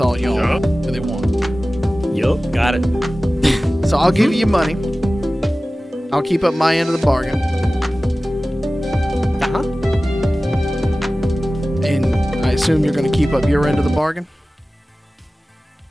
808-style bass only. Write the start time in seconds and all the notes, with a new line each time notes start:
0.03 B1
0.43 E1
0.63 E1
0.93 D1
1.23 B1
1.83 B1
2.23 E1
2.53 E1
2.73 E2
2.83 E1
3.23 G1
3.53 D1
3.63 E2
3.83 E1
4.13 B2
4.43 E1
5.03 E1
5.23 G1
5.33 E1
7.03 E1
7.23 D1
7.33 E2
7.63 B1
8.03 E1
8.93 E1
9.13 E2
9.23 E1
9.83 E1
9.93 B1
10.13 G1
10.23 E1
10.43 B2
10.53 E1
10.83 E1
11.23 E1
11.73 G2
12.03 D1
12.13 E1
12.43 G1
12.63 B2
12.73 G1
13.13 E1
13.33 F1
13.43 E1
13.63 D1
13.73 E2